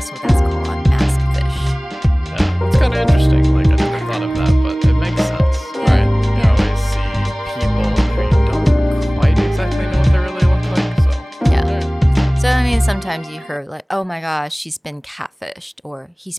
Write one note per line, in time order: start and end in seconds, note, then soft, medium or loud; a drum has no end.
0.00 0.23 G#3 medium
0.00 0.26 G#3 medium
0.00 0.25 C4 medium
0.00 0.26 D4 medium
0.00 0.31 G4 medium
0.00 0.26 D5 medium
0.00 0.26 G5 medium
0.00 3.05 C6 medium
0.16 closed hi-hat soft
0.16 shaker soft
0.24 3.02 A#3 medium
0.24 3.04 C4 medium
0.29 0.79 D#2 loud
0.29 3.05 F4 medium
0.29 3.06 G4 medium
0.29 3.06 F5 medium
0.29 kick loud
0.29 closed hi-hat loud
0.29 shaker medium
0.34 2.03 G4 medium
0.51 closed hi-hat soft
0.64 closed hi-hat medium
0.64 shaker soft
0.85 1.47 C2 medium
0.85 kick loud
0.85 closed hi-hat medium
0.99 snare loud
0.99 closed hi-hat medium
0.99 shaker medium
1.20 closed hi-hat soft
1.34 closed hi-hat medium
1.34 shaker medium
1.55 1.67 C2 medium
1.55 closed hi-hat medium
1.67 closed hi-hat medium
1.67 shaker medium
1.91 snare soft
1.91 closed hi-hat soft
2.02 2.35 D#2 medium
2.02 kick medium
2.02 closed hi-hat medium
2.02 shaker medium
2.26 closed hi-hat medium
2.38 2.70 F2 loud
2.38 snare loud
2.38 closed hi-hat medium
2.38 shaker medium
2.61 2.74 G4 medium
2.61 2.73 A#4 medium
2.73 3.04 A#1 medium
2.73 2.94 C5 medium
2.73 kick medium
2.73 closed hi-hat medium
2.73 shaker medium
2.94 3.06 D5 medium
2.94 3.28 F5 medium
2.94 closed hi-hat soft
2.94 shaker soft
3.04 5.12 A#3 medium
3.04 5.13 D5 medium
3.04 closed hi-hat loud
3.04 shaker medium
3.09 3.58 C2 loud
3.09 3.75 D#4 loud
3.09 5.85 D#4 medium
3.09 5.15 D#4 medium
3.09 8.63 A#4 medium
3.09 13.57 C6 medium
3.09 kick loud
3.14 5.17 G4 medium
3.43 closed hi-hat medium
3.43 shaker medium
3.64 4.26 A#1 medium
3.64 kick loud
3.64 closed hi-hat medium
3.78 3.98 G4 medium
3.78 snare loud
3.78 closed hi-hat medium
3.78 shaker medium
3.99 4.13 F4 medium
3.99 closed hi-hat soft
4.13 5.84 D#4 medium
4.13 closed hi-hat medium
4.13 shaker medium
4.35 4.47 C2 medium
4.35 closed hi-hat medium
4.46 kick medium
4.46 closed hi-hat medium
4.46 shaker medium
4.70 closed hi-hat soft
4.81 5.33 A#1 medium
4.81 kick medium
4.81 closed hi-hat medium
4.81 shaker medium
5.05 snare soft
5.05 closed hi-hat medium
5.17 5.38 C5 medium
5.17 5.38 D#5 medium
5.17 snare loud
5.17 closed hi-hat loud
5.17 shaker medium
5.39 5.72 C5 medium
5.39 kick medium
5.52 closed hi-hat medium
5.52 shaker medium
5.74 5.91 G4 medium
5.74 6.08 A#4 medium
5.74 closed hi-hat soft
5.74 shaker soft
5.83 8.60 A#3 medium
5.83 8.62 C4 medium
5.87 6.37 G#1 loud
5.87 7.94 D4 medium
5.87 8.64 D5 medium
5.87 8.64 G5 medium
5.87 kick loud
5.87 closed hi-hat loud
5.87 shaker medium
5.92 7.95 G4 medium
6.22 closed hi-hat medium
6.22 shaker medium
6.44 7.05 G1 medium
6.44 kick loud
6.44 closed hi-hat medium
6.57 snare loud
6.57 closed hi-hat loud
6.57 shaker medium
6.78 closed hi-hat soft
6.93 closed hi-hat medium
6.93 shaker medium
7.14 7.26 G1 medium
7.14 closed hi-hat medium
7.25 closed hi-hat medium
7.25 shaker medium
7.49 closed hi-hat soft
7.61 7.93 G#1 loud
7.61 closed hi-hat medium
7.61 shaker medium
7.84 closed hi-hat medium
7.96 8.28 A#1 loud
7.96 snare loud
7.96 closed hi-hat loud
7.96 shaker medium
8.18 8.31 G#4 medium
8.18 8.31 C5 medium
8.31 8.63 G#1 medium
8.31 8.51 G4 medium
8.31 8.53 A#4 medium
8.31 kick medium
8.31 closed hi-hat medium
8.31 shaker medium
8.53 8.86 D#4 medium
8.53 8.76 G4 medium
8.53 closed hi-hat soft
8.53 shaker soft
8.62 11.39 G#3 medium
8.62 11.41 C4 medium
8.66 9.16 A#1 loud
8.66 11.43 G#3 medium
8.66 9.32 D4 loud
8.66 11.42 D4 medium
8.66 11.43 D5 medium
8.66 11.43 G5 medium
8.66 kick loud
8.66 closed hi-hat loud
8.66 shaker medium
8.71 8.77 F4 medium
8.78 11.47 G4 medium
9.01 closed hi-hat medium
9.01 shaker medium
9.22 9.84 G#1 medium
9.22 kick loud
9.22 closed hi-hat medium
9.36 9.56 G4 medium
9.36 snare loud
9.36 closed hi-hat medium
9.36 shaker medium
9.57 9.70 F4 medium
9.57 closed hi-hat soft
9.71 11.42 D4 medium
9.71 closed hi-hat medium
9.71 shaker medium
9.93 10.05 C2 medium
9.93 closed hi-hat medium
10.04 kick medium
10.04 closed hi-hat medium
10.04 shaker medium
10.28 closed hi-hat soft
10.40 10.91 A#1 loud
10.40 kick medium
10.40 closed hi-hat medium
10.40 shaker medium
10.63 snare soft
10.63 closed hi-hat medium
10.75 snare loud
10.75 closed hi-hat loud
10.75 shaker medium
10.98 kick medium
11.10 closed hi-hat medium
11.10 shaker medium
11.32 closed hi-hat soft
11.32 shaker soft
11.41 13.57 A#3 medium
11.41 13.57 C4 medium
11.45 11.95 D#2 loud
11.45 13.57 F4 medium
11.45 13.57 G4 medium
11.45 13.57 F5 medium
11.45 kick loud
11.45 closed hi-hat loud
11.45 shaker medium
11.51 13.19 G4 medium
11.68 closed hi-hat soft
11.81 closed hi-hat medium
11.81 shaker soft
12.01 12.63 C2 medium
12.01 kick loud
12.01 closed hi-hat medium
12.15 snare loud
12.15 closed hi-hat medium
12.15 shaker medium
12.36 closed hi-hat soft
12.51 closed hi-hat medium
12.51 shaker medium
12.72 12.84 C2 medium
12.72 closed hi-hat medium